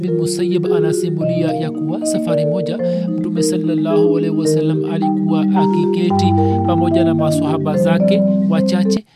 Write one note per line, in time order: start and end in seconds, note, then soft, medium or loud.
0.00 1.16 D#3 medium
0.00 0.18 F#3 soft
0.08 0.31 F4 soft
0.08 0.63 A#4 medium
0.22 0.45 F#3 soft
0.37 0.60 F4 soft
0.52 0.74 F#3 medium
0.65 0.87 F#4 medium
0.65 1.18 G#4 medium
0.80 0.93 F4 soft
0.94 1.15 F#4 soft
1.08 1.21 F#3 soft
1.21 2.78 C3 medium
1.21 1.47 D#5 medium
1.35 1.56 D#4 soft
1.48 1.69 A#4 medium
1.48 1.99 F5 medium
1.62 1.83 A#3 soft
1.75 1.96 D#4 soft
1.89 2.10 A#3 soft
2.01 2.23 D#4 soft
2.01 2.27 D#5 medium
2.15 2.36 A#3 medium
2.29 2.50 A#4 medium
2.29 2.80 D5 medium
2.43 2.56 A4 soft
2.54 2.76 A#4 medium
2.67 2.81 A#3 soft
2.79 4.40 F3 medium
2.79 3.33 C5 medium
2.93 3.16 G#3 medium
3.08 3.30 D#4 medium
3.21 3.44 G#3 medium
3.37 3.59 D#4 soft
3.37 3.89 A#4 medium
3.49 3.71 G#3 soft
3.64 3.86 D#4 medium
3.78 3.99 G#3 medium
3.91 4.12 D#4 medium
3.91 4.43 G#4 medium
4.04 4.17 D4 soft
4.19 4.40 G#3 medium
4.32 4.46 D#4 medium
4.45 6.05 D#3 medium
4.45 4.98 A#4 loud
4.59 4.81 D#4 medium
4.73 4.95 G4 medium
4.87 5.08 G3 medium
5.02 5.23 D#4 medium
5.02 5.54 G5 medium
5.17 5.37 G3 soft
5.29 5.50 D#4 medium
5.43 5.64 G3 medium
5.56 5.78 G4 medium
5.56 6.08 A#5 medium
5.71 5.83 F4 medium
5.83 6.05 G4 medium
5.97 6.10 G3 medium
6.10 7.17 G2 medium
6.10 6.17 G5 medium
6.17 6.24 G5 medium
6.24 6.45 E4 soft
6.24 6.31 G5 medium
6.31 6.38 G5 medium
6.37 6.59 A#4 medium
6.37 6.45 G5 medium
6.45 6.52 G5 medium
6.51 6.73 A#3 medium
6.51 6.58 G5 medium
6.58 6.65 G5 medium
6.64 6.86 E4 medium
6.64 6.72 G5 medium
6.72 6.78 G5 medium
6.78 7.00 A#3 soft
6.78 6.85 G5 medium
6.85 6.89 G5 medium
6.91 7.13 E4 medium
6.91 7.18 E5 medium
7.06 7.20 A#3 medium
7.19 7.73 D#3 medium
7.19 7.72 D#5 medium
7.32 7.55 D4 medium
7.47 7.69 G4 medium
7.61 7.75 G3 medium
7.74 8.97 F3 medium
7.74 8.01 C5 medium
7.87 8.10 G3 soft
8.00 8.23 C4 medium
8.00 8.55 D5 medium
8.14 8.37 G3 medium
8.28 8.51 C4 medium
8.42 8.66 G3 soft
8.56 8.80 C4 soft
8.56 8.84 C5 medium
8.71 8.95 G3 medium
8.85 8.97 C4 soft
8.85 8.97 A4 medium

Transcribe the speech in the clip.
bin musayib anasimulia ya kuwa safari moja mtume salallahu alaihi alikuwa akiketi pamoja na masahaba zake wachache